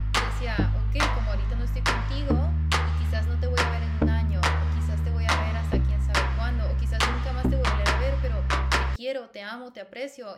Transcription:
0.00 0.56 G#1 medium
0.16 clap loud
0.59 2.28 G#1 medium
1.01 clap loud
1.87 clap loud
2.30 3.99 D#2 medium
2.73 clap loud
3.59 clap loud
4.02 5.71 D#2 medium
4.44 clap medium
5.30 clap loud
5.73 7.42 C2 medium
6.16 clap loud
7.02 clap loud
7.44 8.96 C2 medium
7.66 clap medium
7.87 clap loud
8.52 clap medium
8.73 clap loud

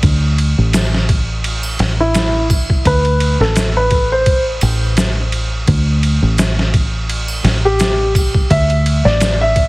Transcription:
0.03 0.54 D2 medium
0.03 kick loud
0.03 ride medium
0.38 ride medium
0.58 1.77 A1 loud
0.73 snare loud
0.73 ride medium
0.73 triangle medium
0.73 maracas medium
0.94 snare soft
1.09 kick medium
1.09 ride medium
1.44 ride medium
1.63 triangle medium
1.79 2.82 A1 medium
1.79 snare medium
1.79 ride medium
2.00 2.46 E4 medium
2.15 snare loud
2.15 ride medium
2.15 maracas medium
2.50 kick medium
2.50 ride medium
2.50 triangle medium
2.70 kick medium
2.85 3.36 D2 medium
2.85 3.35 B4 medium
2.85 kick loud
2.85 ride medium
3.05 ride soft
3.20 ride medium
3.40 4.59 A1 loud
3.40 3.72 A4 medium
3.40 snare soft
3.56 snare loud
3.56 ride medium
3.56 maracas medium
3.77 4.07 B4 medium
3.91 kick medium
3.91 ride medium
4.12 4.43 C5 medium
4.26 kick loud
4.26 ride medium
4.61 5.65 A1 medium
4.61 ride medium
4.61 triangle medium
4.97 snare loud
4.97 ride medium
4.97 maracas medium
5.32 ride medium
5.68 6.19 D2 loud
5.68 kick loud
5.68 ride medium
6.03 ride medium
6.22 7.41 A1 loud
6.38 snare loud
6.38 ride medium
6.38 maracas medium
6.59 snare soft
6.74 kick medium
6.74 ride medium
7.09 ride medium
7.28 triangle medium
7.44 8.47 A1 medium
7.44 snare medium
7.44 ride medium
7.65 8.11 G4 medium
7.79 snare loud
7.79 ride medium
7.79 maracas medium
8.15 kick medium
8.15 ride medium
8.15 triangle medium
8.34 kick loud
8.50 9.01 D2 loud
8.50 8.99 E5 loud
8.50 kick loud
8.50 ride medium
8.70 ride soft
8.86 ride medium
9.05 9.68 A1 loud
9.05 9.36 D5 medium
9.05 snare soft
9.21 snare loud
9.21 ride medium
9.21 maracas medium
9.41 9.68 E5 medium
9.56 kick medium
9.56 ride medium

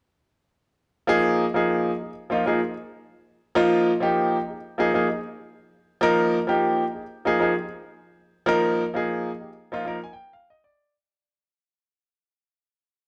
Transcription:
1.07 1.43 F3 loud
1.07 1.43 A#3 medium
1.07 1.44 D#4 medium
1.07 1.44 G#4 loud
1.54 1.89 F3 medium
1.54 1.90 A#3 medium
1.54 1.90 D#4 medium
1.54 1.90 G#4 medium
2.00 2.09 D#4 soft
2.00 2.10 G#4 soft
2.30 2.43 F3 medium
2.30 2.43 A#3 medium
2.30 2.44 D#4 medium
2.30 2.44 F4 medium
2.46 2.58 F3 medium
2.46 2.59 A#3 medium
2.46 2.59 D#4 medium
2.46 2.59 G#4 medium
2.63 2.71 D#4 soft
2.63 2.71 F4 soft
3.55 3.90 F3 loud
3.55 3.90 A#3 loud
3.55 3.90 D#4 loud
3.55 3.91 F4 loud
4.00 4.36 F3 medium
4.00 4.36 A#3 medium
4.00 4.36 D#4 medium
4.00 4.37 G4 medium
4.48 4.55 D#4 soft
4.48 4.57 G#4 soft
4.78 4.90 F3 medium
4.78 4.90 A#3 medium
4.78 4.91 D#4 medium
4.78 4.91 G#4 medium
4.93 5.05 F3 medium
4.93 5.06 A#3 medium
4.93 5.06 D#4 medium
4.93 5.06 G#4 medium
5.08 5.16 D#4 soft
5.08 5.17 G#4 soft
6.01 6.36 F3 loud
6.01 6.36 A#3 loud
6.01 6.37 D#4 loud
6.01 6.37 A#4 loud
6.47 6.82 F3 medium
6.47 6.82 A#3 medium
6.47 6.83 D#4 medium
6.47 6.83 G4 medium
6.93 7.01 D#4 soft
6.93 7.02 G#4 soft
7.25 7.37 F3 medium
7.25 7.37 A#3 medium
7.25 7.37 D#4 medium
7.25 7.38 G#4 medium
7.40 7.51 F3 medium
7.40 7.52 A#3 medium
7.40 7.52 D#4 medium
7.40 7.53 G#4 medium
7.55 7.63 D#4 soft
7.55 7.64 G4 soft
8.46 8.82 F3 loud
8.46 8.82 A#3 medium
8.46 8.83 D#4 loud
8.46 8.83 A#4 loud
8.94 9.28 F3 medium
8.94 9.29 A#3 medium
8.94 9.29 D#4 medium
8.94 9.30 G#4 medium
9.40 9.48 D#4 soft
9.40 9.48 G4 soft
9.72 9.83 F3 medium
9.72 9.83 A#3 medium
9.72 9.83 D#4 medium
9.72 9.84 F4 medium
9.85 9.97 F3 medium
9.85 9.98 A#3 medium
9.85 9.98 D#4 medium
9.85 9.98 A#4 medium
10.04 10.10 D#4 soft
10.04 10.10 F4 soft
10.04 10.12 G#5 medium
10.13 10.32 G5 medium
10.33 10.47 F5 medium
10.50 10.63 D#5 medium
10.64 10.92 D5 medium

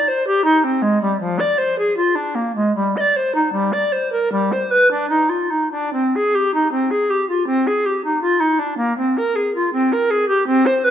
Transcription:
0.08 0.26 C5 medium
0.27 0.44 G4 soft
0.44 0.65 D#4 medium
0.64 0.84 C4 medium
0.82 1.01 G#3 soft
1.02 1.20 G3 soft
1.20 1.41 F3 medium
1.39 1.60 D5 medium
1.58 1.77 C5 medium
1.79 1.96 G#4 medium
1.97 2.17 F4 medium
2.15 2.36 D4 soft
2.35 2.55 A#3 soft
2.55 2.75 G#3 soft
2.75 2.98 G3 medium
2.96 3.18 D5 soft
2.96 3.01 D#5 soft
3.16 3.34 C5 soft
3.35 3.52 D#4 soft
3.52 3.74 G3 soft
3.72 3.94 D5 soft
3.92 4.11 C5 soft
4.12 4.31 A#4 soft
4.32 4.54 G3 medium
4.52 4.72 C5 soft
4.71 4.90 B4 soft
4.91 5.09 D4 soft
5.10 5.31 D#4 medium
5.29 5.52 F4 soft
5.50 5.71 D#4 soft
5.72 5.92 D4 soft
5.93 6.17 C4 soft
6.15 6.36 G#4 soft
6.35 6.53 G4 soft
6.54 6.71 D#4 soft
6.72 6.92 C4 soft
6.91 7.12 G#4 soft
7.10 7.28 G4 soft
7.29 7.46 F4 soft
7.47 7.68 C4 medium
7.67 7.87 G#4 soft
7.86 8.03 G4 soft
8.04 8.21 D#4 soft
8.22 8.41 F4 medium
8.40 8.60 D#4 soft
8.59 8.77 D4 soft
8.77 8.96 A#3 soft
8.97 9.19 C4 medium
9.17 9.37 A#4 medium
9.36 9.54 G#4 soft
9.55 9.72 F4 soft
9.73 9.94 C4 medium
9.92 10.12 A#4 medium
10.10 10.28 G#4 medium
10.28 10.46 G4 medium
10.47 10.67 C4 medium
10.66 10.86 C5 medium
10.84 10.90 B4 medium

